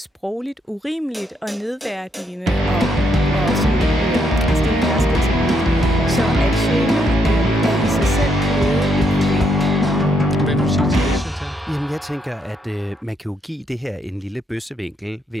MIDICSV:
0, 0, Header, 1, 6, 480
1, 0, Start_track
1, 0, Tempo, 334262
1, 1641, Time_signature, 4, 2, 24, 8
1, 7406, Tempo, 346620
1, 9806, Tempo, 378310
1, 11246, Tempo, 394477
1, 17337, End_track
2, 0, Start_track
2, 0, Title_t, "Distorted electric guitar"
2, 0, Program_c, 0, 30
2, 11276, Note_on_c, 0, 67, 106
2, 14816, Note_off_c, 0, 67, 0
2, 14821, Note_on_c, 0, 67, 103
2, 15027, Note_off_c, 0, 67, 0
2, 17337, End_track
3, 0, Start_track
3, 0, Title_t, "Overdriven electric guitar"
3, 0, Program_c, 1, 29
3, 3539, Note_on_c, 1, 43, 89
3, 3550, Note_on_c, 1, 50, 90
3, 3555, Note_on_c, 1, 55, 108
3, 3560, Note_on_c, 1, 59, 104
3, 3560, Note_on_c, 1, 62, 108
3, 3768, Note_off_c, 1, 62, 0
3, 3770, Note_off_c, 1, 59, 0
3, 3784, Note_off_c, 1, 50, 0
3, 3785, Note_on_c, 1, 62, 95
3, 3787, Note_on_c, 1, 59, 83
3, 3790, Note_off_c, 1, 43, 0
3, 3790, Note_off_c, 1, 55, 0
3, 3796, Note_on_c, 1, 55, 76
3, 3802, Note_on_c, 1, 50, 75
3, 3807, Note_on_c, 1, 43, 80
3, 4003, Note_off_c, 1, 43, 0
3, 4011, Note_off_c, 1, 50, 0
3, 4020, Note_off_c, 1, 59, 0
3, 4020, Note_on_c, 1, 43, 78
3, 4028, Note_on_c, 1, 50, 91
3, 4031, Note_off_c, 1, 55, 0
3, 4033, Note_off_c, 1, 62, 0
3, 4037, Note_on_c, 1, 55, 88
3, 4038, Note_on_c, 1, 59, 83
3, 4050, Note_on_c, 1, 62, 91
3, 4251, Note_off_c, 1, 62, 0
3, 4258, Note_off_c, 1, 59, 0
3, 4268, Note_on_c, 1, 62, 99
3, 4270, Note_off_c, 1, 50, 0
3, 4270, Note_off_c, 1, 55, 0
3, 4273, Note_off_c, 1, 43, 0
3, 4275, Note_on_c, 1, 59, 83
3, 4276, Note_on_c, 1, 55, 84
3, 4287, Note_on_c, 1, 50, 73
3, 4290, Note_on_c, 1, 43, 77
3, 4486, Note_off_c, 1, 43, 0
3, 4493, Note_off_c, 1, 50, 0
3, 4503, Note_off_c, 1, 59, 0
3, 4503, Note_on_c, 1, 43, 93
3, 4508, Note_off_c, 1, 62, 0
3, 4510, Note_on_c, 1, 50, 93
3, 4515, Note_off_c, 1, 55, 0
3, 4521, Note_on_c, 1, 55, 89
3, 4521, Note_on_c, 1, 59, 100
3, 4525, Note_on_c, 1, 62, 108
3, 4733, Note_off_c, 1, 62, 0
3, 4740, Note_off_c, 1, 59, 0
3, 4750, Note_on_c, 1, 62, 95
3, 4756, Note_off_c, 1, 50, 0
3, 4757, Note_on_c, 1, 59, 87
3, 4758, Note_off_c, 1, 43, 0
3, 4758, Note_off_c, 1, 55, 0
3, 4764, Note_on_c, 1, 55, 88
3, 4773, Note_on_c, 1, 50, 82
3, 4776, Note_on_c, 1, 43, 68
3, 4969, Note_off_c, 1, 43, 0
3, 4976, Note_off_c, 1, 50, 0
3, 4987, Note_on_c, 1, 43, 76
3, 4988, Note_off_c, 1, 59, 0
3, 4991, Note_off_c, 1, 62, 0
3, 4994, Note_off_c, 1, 55, 0
3, 4994, Note_on_c, 1, 50, 88
3, 5000, Note_on_c, 1, 55, 83
3, 5005, Note_on_c, 1, 59, 102
3, 5008, Note_on_c, 1, 62, 91
3, 5206, Note_off_c, 1, 62, 0
3, 5219, Note_off_c, 1, 59, 0
3, 5223, Note_on_c, 1, 62, 102
3, 5224, Note_off_c, 1, 50, 0
3, 5231, Note_off_c, 1, 55, 0
3, 5236, Note_on_c, 1, 55, 84
3, 5236, Note_on_c, 1, 59, 90
3, 5238, Note_off_c, 1, 43, 0
3, 5241, Note_on_c, 1, 50, 84
3, 5255, Note_on_c, 1, 43, 79
3, 5456, Note_off_c, 1, 62, 0
3, 5463, Note_off_c, 1, 59, 0
3, 5465, Note_off_c, 1, 50, 0
3, 5472, Note_off_c, 1, 43, 0
3, 5475, Note_on_c, 1, 51, 96
3, 5478, Note_off_c, 1, 55, 0
3, 5483, Note_on_c, 1, 55, 95
3, 5485, Note_on_c, 1, 58, 97
3, 5487, Note_on_c, 1, 63, 108
3, 5698, Note_off_c, 1, 63, 0
3, 5706, Note_off_c, 1, 58, 0
3, 5716, Note_on_c, 1, 63, 90
3, 5720, Note_off_c, 1, 51, 0
3, 5723, Note_on_c, 1, 58, 83
3, 5725, Note_off_c, 1, 55, 0
3, 5731, Note_on_c, 1, 55, 89
3, 5737, Note_on_c, 1, 51, 77
3, 5937, Note_off_c, 1, 51, 0
3, 5952, Note_off_c, 1, 58, 0
3, 5954, Note_on_c, 1, 51, 82
3, 5957, Note_off_c, 1, 55, 0
3, 5960, Note_off_c, 1, 63, 0
3, 5963, Note_on_c, 1, 55, 89
3, 5969, Note_on_c, 1, 58, 96
3, 5977, Note_on_c, 1, 63, 98
3, 6176, Note_off_c, 1, 63, 0
3, 6183, Note_off_c, 1, 58, 0
3, 6191, Note_off_c, 1, 55, 0
3, 6194, Note_on_c, 1, 63, 94
3, 6200, Note_on_c, 1, 58, 88
3, 6201, Note_off_c, 1, 51, 0
3, 6208, Note_on_c, 1, 55, 82
3, 6218, Note_on_c, 1, 51, 71
3, 6414, Note_off_c, 1, 51, 0
3, 6419, Note_off_c, 1, 55, 0
3, 6428, Note_off_c, 1, 58, 0
3, 6430, Note_off_c, 1, 63, 0
3, 6431, Note_on_c, 1, 51, 94
3, 6437, Note_on_c, 1, 55, 93
3, 6446, Note_on_c, 1, 58, 95
3, 6447, Note_on_c, 1, 63, 96
3, 6660, Note_off_c, 1, 63, 0
3, 6666, Note_off_c, 1, 58, 0
3, 6677, Note_off_c, 1, 55, 0
3, 6677, Note_on_c, 1, 63, 95
3, 6680, Note_off_c, 1, 51, 0
3, 6683, Note_on_c, 1, 58, 92
3, 6694, Note_on_c, 1, 55, 84
3, 6697, Note_on_c, 1, 51, 78
3, 6904, Note_off_c, 1, 51, 0
3, 6913, Note_off_c, 1, 55, 0
3, 6918, Note_off_c, 1, 58, 0
3, 6921, Note_on_c, 1, 51, 84
3, 6925, Note_off_c, 1, 63, 0
3, 6931, Note_on_c, 1, 55, 83
3, 6935, Note_on_c, 1, 58, 91
3, 6942, Note_on_c, 1, 63, 93
3, 7134, Note_off_c, 1, 63, 0
3, 7138, Note_off_c, 1, 58, 0
3, 7146, Note_off_c, 1, 55, 0
3, 7151, Note_off_c, 1, 51, 0
3, 7152, Note_on_c, 1, 63, 98
3, 7155, Note_on_c, 1, 58, 97
3, 7163, Note_on_c, 1, 55, 90
3, 7168, Note_on_c, 1, 51, 85
3, 7385, Note_off_c, 1, 63, 0
3, 7387, Note_off_c, 1, 58, 0
3, 7391, Note_off_c, 1, 55, 0
3, 7393, Note_off_c, 1, 51, 0
3, 7398, Note_on_c, 1, 52, 98
3, 7405, Note_on_c, 1, 55, 109
3, 7409, Note_on_c, 1, 59, 112
3, 7421, Note_on_c, 1, 64, 105
3, 7634, Note_off_c, 1, 59, 0
3, 7639, Note_off_c, 1, 64, 0
3, 7643, Note_off_c, 1, 55, 0
3, 7645, Note_on_c, 1, 64, 85
3, 7651, Note_on_c, 1, 59, 84
3, 7658, Note_off_c, 1, 52, 0
3, 7659, Note_on_c, 1, 55, 77
3, 7663, Note_on_c, 1, 52, 67
3, 7855, Note_off_c, 1, 55, 0
3, 7856, Note_off_c, 1, 52, 0
3, 7858, Note_off_c, 1, 59, 0
3, 7862, Note_on_c, 1, 52, 89
3, 7872, Note_on_c, 1, 55, 92
3, 7875, Note_on_c, 1, 59, 95
3, 7877, Note_off_c, 1, 64, 0
3, 7882, Note_on_c, 1, 64, 103
3, 8085, Note_off_c, 1, 59, 0
3, 8088, Note_off_c, 1, 64, 0
3, 8093, Note_off_c, 1, 55, 0
3, 8093, Note_on_c, 1, 64, 100
3, 8102, Note_on_c, 1, 59, 87
3, 8104, Note_off_c, 1, 52, 0
3, 8110, Note_on_c, 1, 52, 80
3, 8110, Note_on_c, 1, 55, 77
3, 8305, Note_off_c, 1, 52, 0
3, 8319, Note_off_c, 1, 55, 0
3, 8319, Note_off_c, 1, 59, 0
3, 8322, Note_on_c, 1, 52, 91
3, 8323, Note_off_c, 1, 64, 0
3, 8336, Note_on_c, 1, 55, 98
3, 8336, Note_on_c, 1, 59, 104
3, 8340, Note_on_c, 1, 64, 109
3, 8546, Note_off_c, 1, 64, 0
3, 8559, Note_off_c, 1, 59, 0
3, 8560, Note_off_c, 1, 55, 0
3, 8563, Note_on_c, 1, 64, 96
3, 8567, Note_off_c, 1, 52, 0
3, 8575, Note_on_c, 1, 59, 91
3, 8577, Note_on_c, 1, 55, 80
3, 8583, Note_on_c, 1, 52, 76
3, 8799, Note_off_c, 1, 52, 0
3, 8805, Note_off_c, 1, 55, 0
3, 8813, Note_off_c, 1, 59, 0
3, 8816, Note_on_c, 1, 52, 80
3, 8820, Note_off_c, 1, 64, 0
3, 8821, Note_on_c, 1, 55, 81
3, 8829, Note_on_c, 1, 59, 87
3, 8837, Note_on_c, 1, 64, 89
3, 9042, Note_off_c, 1, 52, 0
3, 9049, Note_off_c, 1, 55, 0
3, 9053, Note_off_c, 1, 59, 0
3, 9055, Note_on_c, 1, 45, 97
3, 9057, Note_off_c, 1, 64, 0
3, 9058, Note_on_c, 1, 52, 104
3, 9067, Note_on_c, 1, 57, 102
3, 9068, Note_on_c, 1, 61, 108
3, 9078, Note_on_c, 1, 64, 125
3, 9288, Note_off_c, 1, 64, 0
3, 9295, Note_off_c, 1, 61, 0
3, 9298, Note_off_c, 1, 57, 0
3, 9304, Note_on_c, 1, 64, 114
3, 9305, Note_off_c, 1, 52, 0
3, 9307, Note_off_c, 1, 45, 0
3, 9312, Note_on_c, 1, 61, 111
3, 9315, Note_on_c, 1, 57, 104
3, 9322, Note_on_c, 1, 52, 98
3, 9324, Note_on_c, 1, 45, 98
3, 9531, Note_off_c, 1, 45, 0
3, 9534, Note_off_c, 1, 52, 0
3, 9545, Note_off_c, 1, 57, 0
3, 9548, Note_on_c, 1, 45, 77
3, 9549, Note_off_c, 1, 61, 0
3, 9550, Note_on_c, 1, 52, 84
3, 9554, Note_off_c, 1, 64, 0
3, 9562, Note_on_c, 1, 57, 89
3, 9566, Note_on_c, 1, 61, 92
3, 9570, Note_on_c, 1, 64, 94
3, 9782, Note_off_c, 1, 64, 0
3, 9788, Note_off_c, 1, 61, 0
3, 9792, Note_off_c, 1, 57, 0
3, 9798, Note_off_c, 1, 52, 0
3, 9798, Note_on_c, 1, 64, 94
3, 9802, Note_off_c, 1, 45, 0
3, 9804, Note_on_c, 1, 61, 89
3, 9808, Note_on_c, 1, 57, 78
3, 9814, Note_on_c, 1, 52, 80
3, 9818, Note_on_c, 1, 45, 80
3, 10003, Note_off_c, 1, 45, 0
3, 10013, Note_off_c, 1, 52, 0
3, 10018, Note_off_c, 1, 57, 0
3, 10018, Note_on_c, 1, 45, 82
3, 10023, Note_off_c, 1, 61, 0
3, 10028, Note_off_c, 1, 64, 0
3, 10028, Note_on_c, 1, 52, 82
3, 10034, Note_on_c, 1, 57, 97
3, 10038, Note_on_c, 1, 61, 87
3, 10043, Note_on_c, 1, 64, 100
3, 10249, Note_off_c, 1, 64, 0
3, 10260, Note_off_c, 1, 61, 0
3, 10264, Note_on_c, 1, 64, 98
3, 10265, Note_off_c, 1, 57, 0
3, 10269, Note_off_c, 1, 52, 0
3, 10273, Note_off_c, 1, 45, 0
3, 10275, Note_on_c, 1, 61, 100
3, 10281, Note_on_c, 1, 57, 81
3, 10285, Note_on_c, 1, 52, 82
3, 10289, Note_on_c, 1, 45, 74
3, 10482, Note_off_c, 1, 45, 0
3, 10491, Note_off_c, 1, 52, 0
3, 10497, Note_on_c, 1, 45, 77
3, 10498, Note_off_c, 1, 57, 0
3, 10498, Note_off_c, 1, 61, 0
3, 10506, Note_off_c, 1, 64, 0
3, 10506, Note_on_c, 1, 52, 91
3, 10513, Note_on_c, 1, 57, 83
3, 10513, Note_on_c, 1, 61, 96
3, 10521, Note_on_c, 1, 64, 91
3, 10734, Note_off_c, 1, 64, 0
3, 10736, Note_off_c, 1, 61, 0
3, 10740, Note_off_c, 1, 57, 0
3, 10748, Note_off_c, 1, 52, 0
3, 10749, Note_on_c, 1, 64, 89
3, 10752, Note_on_c, 1, 61, 80
3, 10755, Note_off_c, 1, 45, 0
3, 10755, Note_on_c, 1, 57, 88
3, 10763, Note_on_c, 1, 52, 78
3, 10770, Note_on_c, 1, 45, 74
3, 10982, Note_off_c, 1, 45, 0
3, 10988, Note_off_c, 1, 52, 0
3, 10988, Note_off_c, 1, 57, 0
3, 10997, Note_off_c, 1, 61, 0
3, 10997, Note_on_c, 1, 45, 93
3, 11000, Note_off_c, 1, 64, 0
3, 11003, Note_on_c, 1, 52, 87
3, 11003, Note_on_c, 1, 57, 102
3, 11012, Note_on_c, 1, 61, 101
3, 11016, Note_on_c, 1, 64, 101
3, 11231, Note_off_c, 1, 45, 0
3, 11233, Note_off_c, 1, 57, 0
3, 11234, Note_off_c, 1, 52, 0
3, 11238, Note_off_c, 1, 61, 0
3, 11239, Note_on_c, 1, 43, 99
3, 11240, Note_off_c, 1, 64, 0
3, 11253, Note_on_c, 1, 50, 103
3, 11264, Note_on_c, 1, 55, 108
3, 11274, Note_on_c, 1, 59, 110
3, 11288, Note_on_c, 1, 62, 117
3, 14767, Note_off_c, 1, 43, 0
3, 14772, Note_on_c, 1, 43, 89
3, 14779, Note_off_c, 1, 50, 0
3, 14783, Note_on_c, 1, 50, 100
3, 14794, Note_off_c, 1, 55, 0
3, 14799, Note_on_c, 1, 55, 100
3, 14804, Note_off_c, 1, 59, 0
3, 14808, Note_on_c, 1, 59, 102
3, 14813, Note_off_c, 1, 62, 0
3, 14818, Note_on_c, 1, 62, 105
3, 15003, Note_off_c, 1, 43, 0
3, 15008, Note_off_c, 1, 50, 0
3, 15016, Note_off_c, 1, 55, 0
3, 15021, Note_off_c, 1, 59, 0
3, 15026, Note_off_c, 1, 62, 0
3, 17337, End_track
4, 0, Start_track
4, 0, Title_t, "Distorted electric guitar"
4, 0, Program_c, 2, 30
4, 7389, Note_on_c, 2, 40, 94
4, 7420, Note_on_c, 2, 47, 99
4, 9041, Note_off_c, 2, 40, 0
4, 9047, Note_off_c, 2, 47, 0
4, 17337, End_track
5, 0, Start_track
5, 0, Title_t, "Picked electric bass"
5, 0, Program_c, 3, 34
5, 3548, Note_on_c, 3, 31, 98
5, 3725, Note_off_c, 3, 31, 0
5, 3797, Note_on_c, 3, 31, 86
5, 3971, Note_off_c, 3, 31, 0
5, 4052, Note_on_c, 3, 31, 90
5, 4221, Note_off_c, 3, 31, 0
5, 4265, Note_on_c, 3, 31, 86
5, 4443, Note_off_c, 3, 31, 0
5, 4503, Note_on_c, 3, 31, 99
5, 4682, Note_off_c, 3, 31, 0
5, 4758, Note_on_c, 3, 31, 91
5, 4932, Note_off_c, 3, 31, 0
5, 4998, Note_on_c, 3, 31, 92
5, 5172, Note_off_c, 3, 31, 0
5, 5225, Note_on_c, 3, 38, 94
5, 5404, Note_off_c, 3, 38, 0
5, 5472, Note_on_c, 3, 39, 97
5, 5649, Note_off_c, 3, 39, 0
5, 5707, Note_on_c, 3, 39, 100
5, 5886, Note_off_c, 3, 39, 0
5, 5949, Note_on_c, 3, 39, 94
5, 6128, Note_off_c, 3, 39, 0
5, 6197, Note_on_c, 3, 39, 87
5, 6373, Note_off_c, 3, 39, 0
5, 6433, Note_on_c, 3, 39, 95
5, 6610, Note_off_c, 3, 39, 0
5, 6677, Note_on_c, 3, 39, 86
5, 6854, Note_off_c, 3, 39, 0
5, 6928, Note_on_c, 3, 39, 89
5, 7102, Note_off_c, 3, 39, 0
5, 7158, Note_on_c, 3, 39, 93
5, 7401, Note_on_c, 3, 28, 99
5, 7422, Note_off_c, 3, 39, 0
5, 7572, Note_off_c, 3, 28, 0
5, 7645, Note_on_c, 3, 28, 96
5, 7813, Note_off_c, 3, 28, 0
5, 7865, Note_on_c, 3, 28, 94
5, 8038, Note_off_c, 3, 28, 0
5, 8102, Note_on_c, 3, 28, 92
5, 8276, Note_off_c, 3, 28, 0
5, 8340, Note_on_c, 3, 28, 97
5, 8514, Note_off_c, 3, 28, 0
5, 8569, Note_on_c, 3, 28, 90
5, 8748, Note_off_c, 3, 28, 0
5, 8819, Note_on_c, 3, 28, 93
5, 9051, Note_off_c, 3, 28, 0
5, 9051, Note_on_c, 3, 33, 86
5, 9233, Note_off_c, 3, 33, 0
5, 9303, Note_on_c, 3, 33, 90
5, 9484, Note_off_c, 3, 33, 0
5, 9552, Note_on_c, 3, 33, 89
5, 9734, Note_off_c, 3, 33, 0
5, 9796, Note_on_c, 3, 33, 87
5, 9968, Note_off_c, 3, 33, 0
5, 10029, Note_on_c, 3, 33, 85
5, 10202, Note_off_c, 3, 33, 0
5, 10266, Note_on_c, 3, 33, 94
5, 10441, Note_off_c, 3, 33, 0
5, 10499, Note_on_c, 3, 33, 88
5, 10678, Note_off_c, 3, 33, 0
5, 10740, Note_on_c, 3, 33, 86
5, 10922, Note_off_c, 3, 33, 0
5, 10997, Note_on_c, 3, 30, 92
5, 11177, Note_off_c, 3, 30, 0
5, 11243, Note_on_c, 3, 31, 97
5, 14695, Note_off_c, 3, 31, 0
5, 14792, Note_on_c, 3, 31, 94
5, 14997, Note_off_c, 3, 31, 0
5, 17337, End_track
6, 0, Start_track
6, 0, Title_t, "Drums"
6, 1641, Note_on_c, 9, 42, 62
6, 1785, Note_off_c, 9, 42, 0
6, 2113, Note_on_c, 9, 42, 61
6, 2256, Note_off_c, 9, 42, 0
6, 2594, Note_on_c, 9, 42, 60
6, 2737, Note_off_c, 9, 42, 0
6, 3069, Note_on_c, 9, 42, 58
6, 3212, Note_off_c, 9, 42, 0
6, 3545, Note_on_c, 9, 49, 62
6, 3549, Note_on_c, 9, 36, 113
6, 3689, Note_off_c, 9, 49, 0
6, 3693, Note_off_c, 9, 36, 0
6, 4028, Note_on_c, 9, 49, 69
6, 4042, Note_on_c, 9, 38, 118
6, 4171, Note_off_c, 9, 49, 0
6, 4186, Note_off_c, 9, 38, 0
6, 4269, Note_on_c, 9, 36, 82
6, 4412, Note_off_c, 9, 36, 0
6, 4505, Note_on_c, 9, 49, 63
6, 4507, Note_on_c, 9, 36, 111
6, 4649, Note_off_c, 9, 49, 0
6, 4651, Note_off_c, 9, 36, 0
6, 4988, Note_on_c, 9, 49, 62
6, 5002, Note_on_c, 9, 38, 113
6, 5131, Note_off_c, 9, 49, 0
6, 5145, Note_off_c, 9, 38, 0
6, 5229, Note_on_c, 9, 36, 86
6, 5372, Note_off_c, 9, 36, 0
6, 5469, Note_on_c, 9, 36, 111
6, 5469, Note_on_c, 9, 49, 60
6, 5612, Note_off_c, 9, 49, 0
6, 5613, Note_off_c, 9, 36, 0
6, 5948, Note_on_c, 9, 49, 60
6, 5962, Note_on_c, 9, 38, 116
6, 6092, Note_off_c, 9, 49, 0
6, 6106, Note_off_c, 9, 38, 0
6, 6193, Note_on_c, 9, 36, 91
6, 6337, Note_off_c, 9, 36, 0
6, 6436, Note_on_c, 9, 36, 119
6, 6438, Note_on_c, 9, 49, 60
6, 6579, Note_off_c, 9, 36, 0
6, 6581, Note_off_c, 9, 49, 0
6, 6913, Note_on_c, 9, 49, 57
6, 6928, Note_on_c, 9, 38, 122
6, 7057, Note_off_c, 9, 49, 0
6, 7071, Note_off_c, 9, 38, 0
6, 7158, Note_on_c, 9, 36, 92
6, 7302, Note_off_c, 9, 36, 0
6, 7393, Note_on_c, 9, 49, 58
6, 7397, Note_on_c, 9, 36, 113
6, 7531, Note_off_c, 9, 49, 0
6, 7536, Note_off_c, 9, 36, 0
6, 7861, Note_on_c, 9, 49, 63
6, 7875, Note_on_c, 9, 38, 106
6, 8000, Note_off_c, 9, 49, 0
6, 8013, Note_off_c, 9, 38, 0
6, 8101, Note_on_c, 9, 36, 91
6, 8240, Note_off_c, 9, 36, 0
6, 8332, Note_on_c, 9, 49, 68
6, 8336, Note_on_c, 9, 36, 118
6, 8470, Note_off_c, 9, 49, 0
6, 8474, Note_off_c, 9, 36, 0
6, 8807, Note_on_c, 9, 49, 69
6, 8821, Note_on_c, 9, 38, 112
6, 8946, Note_off_c, 9, 49, 0
6, 8960, Note_off_c, 9, 38, 0
6, 9053, Note_on_c, 9, 36, 105
6, 9192, Note_off_c, 9, 36, 0
6, 9301, Note_on_c, 9, 49, 62
6, 9439, Note_off_c, 9, 49, 0
6, 9801, Note_on_c, 9, 49, 60
6, 9814, Note_on_c, 9, 38, 118
6, 9928, Note_off_c, 9, 49, 0
6, 9941, Note_off_c, 9, 38, 0
6, 10031, Note_on_c, 9, 36, 93
6, 10157, Note_off_c, 9, 36, 0
6, 10262, Note_on_c, 9, 49, 60
6, 10264, Note_on_c, 9, 36, 116
6, 10389, Note_off_c, 9, 49, 0
6, 10391, Note_off_c, 9, 36, 0
6, 10745, Note_on_c, 9, 49, 59
6, 10757, Note_on_c, 9, 38, 115
6, 10872, Note_off_c, 9, 49, 0
6, 10884, Note_off_c, 9, 38, 0
6, 11005, Note_on_c, 9, 38, 65
6, 11132, Note_off_c, 9, 38, 0
6, 11241, Note_on_c, 9, 36, 108
6, 11243, Note_on_c, 9, 57, 93
6, 11363, Note_off_c, 9, 36, 0
6, 11365, Note_off_c, 9, 57, 0
6, 11483, Note_on_c, 9, 36, 64
6, 11488, Note_on_c, 9, 57, 38
6, 11605, Note_off_c, 9, 36, 0
6, 11610, Note_off_c, 9, 57, 0
6, 11722, Note_on_c, 9, 49, 47
6, 11844, Note_off_c, 9, 49, 0
6, 11965, Note_on_c, 9, 36, 62
6, 11971, Note_on_c, 9, 57, 49
6, 12087, Note_off_c, 9, 36, 0
6, 12093, Note_off_c, 9, 57, 0
6, 12208, Note_on_c, 9, 49, 51
6, 12330, Note_off_c, 9, 49, 0
6, 12447, Note_on_c, 9, 36, 64
6, 12449, Note_on_c, 9, 57, 50
6, 12569, Note_off_c, 9, 36, 0
6, 12570, Note_off_c, 9, 57, 0
6, 12686, Note_on_c, 9, 49, 55
6, 12808, Note_off_c, 9, 49, 0
6, 12927, Note_on_c, 9, 36, 67
6, 12928, Note_on_c, 9, 57, 52
6, 13048, Note_off_c, 9, 36, 0
6, 13050, Note_off_c, 9, 57, 0
6, 13167, Note_on_c, 9, 49, 52
6, 13289, Note_off_c, 9, 49, 0
6, 13426, Note_on_c, 9, 38, 83
6, 13548, Note_off_c, 9, 38, 0
6, 13650, Note_on_c, 9, 48, 98
6, 13772, Note_off_c, 9, 48, 0
6, 13892, Note_on_c, 9, 48, 99
6, 14014, Note_off_c, 9, 48, 0
6, 14130, Note_on_c, 9, 47, 102
6, 14252, Note_off_c, 9, 47, 0
6, 14361, Note_on_c, 9, 45, 99
6, 14483, Note_off_c, 9, 45, 0
6, 14600, Note_on_c, 9, 43, 115
6, 14721, Note_off_c, 9, 43, 0
6, 14794, Note_on_c, 9, 36, 121
6, 14797, Note_on_c, 9, 57, 108
6, 14809, Note_on_c, 9, 38, 92
6, 14915, Note_off_c, 9, 36, 0
6, 14919, Note_off_c, 9, 57, 0
6, 14931, Note_off_c, 9, 38, 0
6, 17337, End_track
0, 0, End_of_file